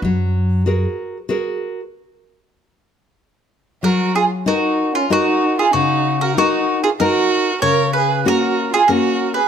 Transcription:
<<
  \new Staff \with { instrumentName = "Mandolin" } { \time 3/4 \key fis \major \tempo 4 = 95 r2. | r2. | ais'8 gis'8 fis'8. eis'16 fis'8. gis'16 | fis'8. ais'16 fis'8. gis'16 ais'4 |
cis''8 b'8 ais'8. gis'16 ais'8. b'16 | }
  \new Staff \with { instrumentName = "Nylon-string guitar" } { \time 3/4 \key fis \major fis4 <fis' gis' ais'>4 <fis' gis' ais'>4 | r2. | fis4 <dis' fis' ais'>4 <dis' fis' ais'>4 | cis4 <dis' fis' ais'>4 <dis' fis' ais'>4 |
cis4 <ais cis' fis'>4 <ais cis' fis'>4 | }
  \new Staff \with { instrumentName = "Violin" } { \time 3/4 \key fis \major r2. | r2. | fis'8 eis'8 dis'8. cis'16 dis'8. eis'16 | dis'8. fis'16 dis'8. eis'16 fis'4 |
ais'8 gis'8 fis'8. eis'16 fis'8. gis'16 | }
  \new Staff \with { instrumentName = "Upright bass" } { \clef bass \time 3/4 \key fis \major fis,2 r4 | r2. | r2. | r2. |
r2. | }
>>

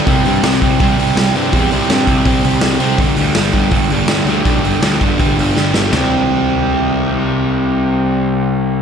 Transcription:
<<
  \new Staff \with { instrumentName = "Distorted electric guitar" } { \clef bass \time 4/4 \key g \mixolydian \tempo 4 = 164 <c g c'>8 <c g c'>8 <c g c'>8 <c g c'>8 <c g c'>8 <c g c'>8 <c g c'>8 <c g c'>8 | <c g c'>8 <c g c'>8 <c g c'>8 <c g c'>8 <c g c'>8 <c g c'>8 <c g c'>8 <c g c'>8 | <g, d g>8 <g, d g>8 <g, d g>8 <g, d g>8 <g, d g>8 <g, d g>8 <g, d g>8 <g, d g>8 | <g, d g>8 <g, d g>8 <g, d g>8 <g, d g>8 <g, d g>8 <g, d g>8 <g, d g>8 <g, d g>8 |
<c g c'>1~ | <c g c'>1 | }
  \new Staff \with { instrumentName = "Distorted electric guitar" } { \clef bass \time 4/4 \key g \mixolydian <c g c'>1 | <c g c'>1 | r1 | r1 |
r1 | r1 | }
  \new Staff \with { instrumentName = "Overdriven electric guitar" } { \clef bass \time 4/4 \key g \mixolydian <c g c'>8 <c g c'>8 <c g c'>8 <c g c'>8 <c g c'>8 <c g c'>8 <c g c'>8 <c g c'>8 | <c g c'>8 <c g c'>8 <c g c'>8 <c g c'>8 <c g c'>8 <c g c'>8 <c g c'>8 <c g c'>8 | <g, d g>8 <g, d g>8 <g, d g>8 <g, d g>8 <g, d g>8 <g, d g>8 <g, d g>8 <g, d g>8 | <g, d g>8 <g, d g>8 <g, d g>8 <g, d g>8 <g, d g>8 <g, d g>8 <g, d g>8 <g, d g>8 |
<c g c'>1~ | <c g c'>1 | }
  \new Staff \with { instrumentName = "Picked electric bass" } { \clef bass \time 4/4 \key g \mixolydian c,8 g,8 c,8 c,8 c,8 c,8 c,8 g,8 | e,8 c,8 g,8 c,8 c,8 c,8 c,8 c,8 | g,,8 d,8 g,,8 g,,8 g,,8 g,,8 g,,8 d,8 | b,,8 g,,8 d,8 g,,8 g,,8 g,,8 g,,8 g,,8 |
c,1~ | c,1 | }
  \new DrumStaff \with { instrumentName = "Drums" } \drummode { \time 4/4 <hho bd>8 hho8 <hho sn>8 <hho bd>8 <hho bd>8 hho8 <hho sn>8 hho8 | <hho bd>8 hho8 <hho sn>8 <hho bd>8 <hho bd>8 hho8 <hho sn>8 hho8 | <hho bd>8 hho8 <hho sn>8 <hho bd>8 <hho bd>8 hho8 <hho sn>8 hho8 | <hho bd>8 hho8 <hho sn>8 <hho bd>8 <hho bd>8 hho8 sn8 sn8 |
<rb sn tomfh>4 r4 r4 r4 | r4 r4 r4 r4 | }
>>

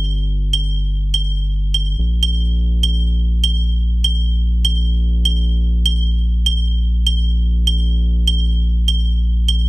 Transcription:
<<
  \new Staff \with { instrumentName = "Analog synth bass" } { \clef bass \time 4/4 \key g \minor \tempo 4 = 124 g,,1 | bes,,1~ | bes,,1~ | bes,,1~ |
bes,,1 | }
  \new DrumStaff \with { instrumentName = "Drums" } \drummode { \time 4/4 r4 cl4 r16 cl8. r8 cl8 | r8 cl8 r8. cl16 r4 cl4 | r16 cl8. r8 cl8 r8. cl16 r4 | cl4 r16 cl8. r8 cl8 r8. cl16 |
r4 cl4 r16 cl8. r8 cl8 | }
>>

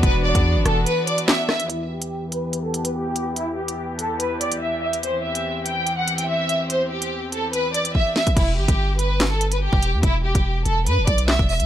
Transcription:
<<
  \new Staff \with { instrumentName = "Violin section" } { \time 4/4 \key e \minor \tempo 4 = 144 b'8 d''4 a'8 b'8 d''8 e''8 e''8 | e'8 g'4 b'8. a'8 b'16 g'4 | e'8 g'4 a'8 b'8 d''8 e''8 e''8 | c''8 e''4 g''8. fis''8 g''16 e''4 |
c''8 g'4 a'8 b'8 d''8 e''8 e''8 | e'8 g'4 b'8. a'8 b'16 g'4 | e'8 g'4 a'8 b'8 d''8 e''8 e''8 | }
  \new Staff \with { instrumentName = "String section" } { \time 4/4 \key e \minor << { <e b fis'>1 | <e, e g'>1~ | <e, e g'>1~ | <e, e g'>1~ |
<e, e g'>1 | r1 | r1 | } \\ { d'1 | b1~ | b1 | c'1~ |
c'1 | r1 | r1 | } >> }
  \new Staff \with { instrumentName = "808-style bass" } { \clef bass \time 4/4 \key e \minor e,,8. e,8 g,,16 e,,8 r2 | r1 | r1 | r1 |
r1 | e,,8 g,,16 g,,2~ g,,8 e,,8 e,16 | e,,8. e,,8. e,,8 g,16 e,,16 b,,8. e,,8 e,16 | }
  \new DrumStaff \with { instrumentName = "Drums" } \drummode { \time 4/4 <hh bd>8. <hh bd>16 r8 <hh ss>8 hh8 hh16 hh16 <hc sn>8 <ss sn>16 hh16 | hh8. hh16 r8 hh8 hh8 hh16 hh16 r8 hh8 | hh8. hh16 r8 hh8 hh8 hh16 hh16 r8. hh16 | hh8. hh16 r8 hh8 hh8 hh16 hh16 r8 hh8 |
hh8. hh16 r8 hh8 hh8 hh16 hh16 bd8 sn16 <hh bd>16 | <cymc hh bd>8. <hh bd>16 r8 hh8 <hc hh sn>8 hh16 hh16 r16 bd16 hh8 | <hh bd>8. <hh bd>16 r8 hh8 hh8 <hh bd>16 hh16 <hc sn>16 bd16 hho16 hh16 | }
>>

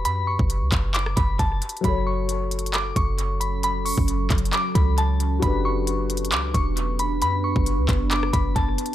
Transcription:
<<
  \new Staff \with { instrumentName = "Synth bell" } { \time 4/4 \key g \lydian \tempo 4 = 134 b''8 cis'''4. d'''8 b''8 a''8 r8 | b''8 cis'''4. d'''8 cis'''4 b''8 | b''8 cis'''4. d'''8 b''8 a''8 r8 | b''8 cis'''4. d'''8 cis'''4 b''8 |
b''8 cis'''4. d'''8 b''8 a''8 r8 | }
  \new Staff \with { instrumentName = "Grand piano" } { \time 4/4 \key g \lydian <d' fis' g' b'>1 | <fis fis' a' cis''>1~ | <fis fis' a' cis''>1 | <d' fis' g' b'>1~ |
<d' fis' g' b'>1 | }
  \new Staff \with { instrumentName = "Ambient pad" } { \time 4/4 \key g \lydian r1 | <fis cis' a'>1~ | <fis cis' a'>1 | <b d' b'>1~ |
<b d' b'>1 | }
  \new Staff \with { instrumentName = "808-style bass" } { \clef bass \time 4/4 \key g \lydian fis,8. fis,,8 cis,16 fis,,4 fis,,8 fis,,8 r8 | fis,,2~ fis,,8 fis,,4.~ | fis,,8. fis,,8. fis,,8 r8 cis,4. | fis,,2 cis,8 e,,4. |
fis,8. fis,,8 cis,16 fis,,4 fis,,8 fis,,8 r8 | }
  \new DrumStaff \with { instrumentName = "Drums" } \drummode { \time 4/4 hh8. bd16 hh8 <hc hh bd>8 <hc hh>16 ss16 <hh bd>8 \tuplet 3/2 { <hh bd>16 r16 r16 hh16 hh16 hh16 } | <hh bd>4 \tuplet 3/2 { hh16 r16 r16 hh16 hh16 hh16 } <hc hh>8 <hh bd>8 hh8 hh8 | hh8 hho16 bd16 \tuplet 3/2 { hh16 r16 r16 <hc hh bd>16 hh16 hh16 } <hc hh>8 <hh bd>8 hh8 hh8 | <hh bd>4 \tuplet 3/2 { hh16 r16 r16 hh16 hh16 hh16 } <hc hh>8 <hh bd>8 hh8 hh8 |
hh8. bd16 hh8 <hc hh bd>8 <hc hh>16 ss16 <hh bd>8 \tuplet 3/2 { <hh bd>16 r16 r16 hh16 hh16 r16 } | }
>>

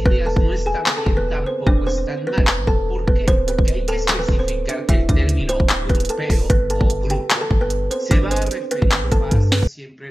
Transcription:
<<
  \new Staff \with { instrumentName = "Kalimba" } { \time 4/4 \key e \phrygian \tempo 4 = 149 <b b'>8 <a' a''>4 <gis' gis''>8. <a' a''>8 <b b'>8. <c' c''>8 | <d' d''>8 <c' c''>4 <b b'>8 r8 <a' a''>4 <b b'>8 | <c' c''>8 <b b'>4 <a' a''>8. <b b'>8 <c' c''>8. <d' d''>8 | <e' e''>8 <d' d''>4 <c' c''>8 r8 <b b'>8 <a' a''>8 r8 |
<b b'>8 <a' a''>4 <g' g''>8. <a' a''>8 <b b'>8. <c' c''>8 | <d' d''>8 <c' c''>4 <b b'>8 r8 <a' a''>4 <b b'>8 | }
  \new Staff \with { instrumentName = "808-style bass" } { \clef bass \time 4/4 \key e \phrygian e,,8. e,,4 r8. e,,4 r8 | e,,4 r8. e,,8 gis,,16 e,,4 e,,8 | d,,8. d,,4.~ d,,16 d,,4 r8 | d,,8 d,8. c,,8 d,,8. d,,8 r8 d,,8 |
g,,8. g,,4 r8. g,,4 r8 | g,,4 r8. g,,8 b,,16 g,,8 g,8. g,,16 | }
  \new DrumStaff \with { instrumentName = "Drums" } \drummode { \time 4/4 bd8. bd16 r4 hc8 bd8 r4 | bd4 r8. bd16 hc8 bd8 r8 bd8 | <hh bd>8 hh16 bd16 hh8 hh8 <hc hh>8 bd8 hh8 hh8 | <hh bd>8 <hh bd>8 hh8 hh16 bd16 <hc hh>8 <hh bd>32 hh32 hh32 hh32 hh8 <hho bd>8 |
<hh bd>8 hh16 bd16 hh8 hh8 <hc hh>8 bd8 hh8 hh8 | <hh bd>8 hh32 hh32 hh32 hh32 hh8 hh16 bd16 <hc hh>8 <hh bd>8 <hh bd>8 <hho sn>16 bd16 | }
>>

